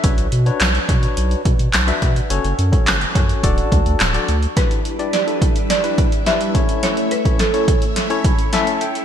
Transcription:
<<
  \new Staff \with { instrumentName = "Marimba" } { \time 4/4 \key e \dorian \tempo 4 = 106 r1 | r1 | b'4 d''4 d''4 e''4 | cis''8 b'8 a'2~ a'8 r8 | }
  \new Staff \with { instrumentName = "Tine electric piano" } { \time 4/4 \key e \dorian << { r1 | r1 | r1 | r2 r8 b''8 a''8 g''8 | } \\ { <d' fis' b' cis''>8 r16 <d' fis' b' cis''>8 r16 <d' fis' b' cis''>4 r8. <d' fis' b' e''>8 r16 | <cis' fis' a' cis''>8 r16 <cis' fis' a' cis''>8 r16 <cis' fis' a' cis''>8 <d' fis' a' d''>4 r16 <d' fis' a' d''>8 r16 | <d' e' g' b'>8 r16 <d' e' g' d''>16 r16 <d' e' g' a'>8 r8 <d' e' g' b'>8 r16 <d' e' g' b'>8 <cis' e' a' cis''>8~ | <cis' e' a' cis''>8 r16 <cis' e' a' cis''>16 r16 <cis' e' a' cis''>8 r8 <cis' e' a' cis''>8 r16 <cis' e' a' e''>8 r8 | } >> }
  \new Staff \with { instrumentName = "String machine" } { \time 4/4 \key e \dorian << { r1 | r1 | <e' e''>1~ | <e' e''>1 | } \\ { r1 | r1 | <g d' b'>2.~ <g d' b'>8 <a cis''>8~ | <a cis''>1 | } >> }
  \new Staff \with { instrumentName = "Sub bass" } { \clef bass \time 4/4 \key e \dorian b,,16 b,,16 b,8 b,,8 b,8 b,,8 b,16 b,16 b,,8 b,8 | fis,,16 fis,,16 fis,8 fis,,8 fis,8 d,,8 d,16 d,16 d,,8 d,8 | r1 | r1 | }
  \new DrumStaff \with { instrumentName = "Drums" } \drummode { \time 4/4 <hh bd>16 hh16 hh16 hh16 <hc hh sn>16 hh16 <hh bd>16 hh16 hh16 hh16 <hh bd>16 hh16 <hc hh sn>16 hh16 <hh bd>16 hh16 | hh16 hh16 hh16 <hh bd>16 <hc hh sn>16 hh16 <hh bd>16 hh16 <hh bd>16 hh16 <hh bd>16 hh16 <hc hh sn>16 hh16 hh16 hh16 | <hh bd sn>16 hh16 hh16 hh16 <hh sn>16 hh16 <hh bd>16 hh16 <hh sn>16 hh16 <hh bd>16 hh16 <hh sn>16 hh16 <hh bd>16 hh16 | <hh sn>16 hh16 hh16 <hh bd>16 <hh sn>16 hh16 <hh bd>16 hh16 <hh sn>16 hh16 <hh bd>16 hh16 <hh sn>16 hh16 hh16 hh16 | }
>>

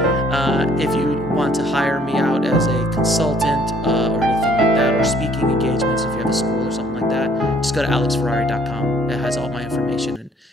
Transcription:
<<
  \new Staff \with { instrumentName = "Grand piano" } { \time 3/4 \key c \major \tempo 4 = 73 << { r2 <f'' a'' d''' g'''>4 | r2. | r2. | r2. | } \\ { c''4 a'4. r8 | c''4 a''4 g''16 f''16 e''16 d''16 | e''4 c''4. r8 | aes'4 f''4 ees''4 | } >> }
  \new Staff \with { instrumentName = "Grand piano" } { \time 3/4 \key c \major c,8 <f a d' g'>4 <f a d' g'>4 <f a d' g'>8 | a,,8 <e a e' g'>4 <e a e' g'>4 <e a e' g'>8 | c,8 <e a e' g'>4 <e a e' g'>4 <e a e' g'>8 | des,8 <des ces' ees' f'>4 <des ces' ees' f'>4 <des ces' ees' f'>8 | }
>>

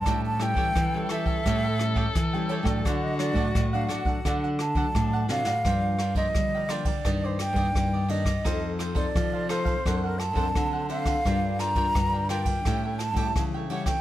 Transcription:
<<
  \new Staff \with { instrumentName = "Flute" } { \time 4/4 \key g \minor \tempo 4 = 86 a''16 a''16 g''4 e''4. r8 cis''16 d''16~ | d''16 ees''16 d''8. f''16 fis''4 a''4 f''8~ | f''8. ees''8. d''8. c''16 g''4 ees''8~ | ees''16 r8 d''8. c''8. bes'16 a''4 f''8~ |
f''8 bes''4 g''4 a''8 r8 fis''16 g''16 | }
  \new Staff \with { instrumentName = "Cavaquinho" } { \time 4/4 \key g \minor <g' a' cis'' g''>8 <g' a' cis'' g''>16 <g' a' cis'' g''>16 r16 <a' cis'' g''>16 <g' a' cis'' g''>16 <a' cis'' g''>16 <g' a' cis'' g''>16 <a' cis'' g''>8 <g' a' cis'' g''>16 r16 <a' cis'' g''>16 <g' a' cis'' g''>16 <a' cis'' g''>16 | <d' a' d'' fis''>8 <d' a' d'' fis''>16 <d' a' d'' fis''>16 r16 <a' d'' fis''>16 <d' a' d'' fis''>16 <a' d'' fis''>16 <d' a' d'' fis''>16 <a' d'' fis''>8 <d' a' d'' fis''>16 r16 <a' d'' fis''>16 <d' a' d'' fis''>16 <a' d'' fis''>16 | <f' bes' d'' g''>8 <f' bes' d'' g''>16 <f' bes' d'' g''>16 r16 <bes' d'' g''>16 <f' bes' d'' g''>16 <bes' d'' g''>16 <d' g' d'' ees''>16 <g' d'' ees''>8 <d' g' d'' ees''>16 r16 <g' d'' ees''>16 <d' g' d'' ees''>16 <g' d'' ees''>16 | <ees' a' c'' f''>8 <ees' a' c'' f''>16 <ees' a' c'' f''>16 r16 <a' c'' f''>16 <ees' a' c'' f''>16 <a' c'' f''>16 <d' a' c'' fis''>16 <a' c'' fis''>8 <d' a' c'' fis''>16 r16 <a' c'' fis''>16 <d' a' c'' fis''>16 <a' c'' fis''>16 |
<f' bes' d'' g''>8 <f' bes' d'' g''>16 <f' bes' d'' g''>16 r16 <bes' d'' g''>16 <f' bes' d'' g''>16 <bes' d'' g''>16 <g' a' cis'' g''>16 <a' cis'' g''>8 <g' a' cis'' g''>16 r16 <a' cis'' g''>16 <g' a' cis'' g''>16 <a' cis'' g''>16 | }
  \new Staff \with { instrumentName = "Tenor saxophone" } { \time 4/4 \key g \minor a'1 | fis'2~ fis'8 r8 d'8 fis'8 | r1 | r1 |
r1 | }
  \new Staff \with { instrumentName = "Nylon-string guitar" } { \time 4/4 \key g \minor << { <g cis' e'>8 <g cis' e'>8. <g cis' e'>8. <g cis' e'>16 r16 <g cis' e'>8 r16 <g cis' e'>8 <fis a d'>16~ | <fis a d'>8 <fis a d'>8. <fis a d'>8 <fis a d'>16 <fis a d'>8 r16 <fis a d'>8. <fis a d'>16 r16 | <f bes d'>8 r16 <f bes>8. <f bes d'>16 r16 <ees bes d'>8 r16 <ees bes d'>8. <ees bes d'>16 r16 | <c' ees' a'>8. <c' ees' a'>8. <c' ees' a'>8 <c' d' a'>8 r16 <c' d' a'>8. <c' d' a'>8 |
<d' f' bes'>8. <d' f' bes'>8. <d' f' bes'>8 <g cis' e'>8 r16 <g cis' e'>8. <g cis' e'>16 r16 | } \\ { a,4 e4 a,4 e4 | d4 a,4 d4 a,4 | g,4 d4 g,4 g,4 | f4 c4 fis4 fis4 |
g4 d4 a,4 e4 | } >> }
  \new Staff \with { instrumentName = "Nylon-string guitar" } { \clef bass \time 4/4 \key g \minor a,8. e16 e8 r8 a,4 e8. a,16 | d8. a,16 a,8 r8 d4 a,8 c16 a,16 | g,4 g4 g,8. g,16 g,4 | f,4 f4 fis,8. fis,16 d4 |
g,4 g,4 a,8. a,16 cis4 | }
  \new DrumStaff \with { instrumentName = "Drums" } \drummode { \time 4/4 <hh bd ss>16 hh16 <hh ss>16 bd16 <hh bd ss>8 <hh ss>16 <hh bd>16 <hh bd ss>16 hh16 <hh ss>16 bd16 <hh bd ss>16 hh16 hh16 <bd ss>16 | <hh bd ss>8 <hh ss>16 <hh bd>16 <hh bd ss>16 hh16 <hh ss>16 <hh bd>16 <hh bd ss>16 hh16 <hh ss>16 bd16 <hh bd ss>16 hh16 sn16 sn16 | <bd cymr ss>8 <cymr ss>16 <bd cymr>16 <bd cymr ss>8 <cymr ss>16 <bd cymr>16 <bd cymr ss>8 <cymr ss>16 <bd cymr>16 <bd cymr ss>8 cymr16 <bd cymr ss>16 | <bd cymr ss>8 <cymr ss>16 <bd cymr>16 <bd cymr ss>8 <cymr ss>16 <bd cymr>16 <bd cymr ss>8 <cymr ss>16 <bd cymr>16 <bd cymr ss>8 cymr16 <bd cymr ss>16 |
<bd cymr ss>8 <cymr ss>16 <bd cymr>16 <bd cymr ss>8 <cymr ss>16 <bd cymr>16 <bd cymr ss>8 <cymr ss>16 <bd cymr>16 <bd cymr ss>8 cymr16 <bd cymr ss>16 | }
>>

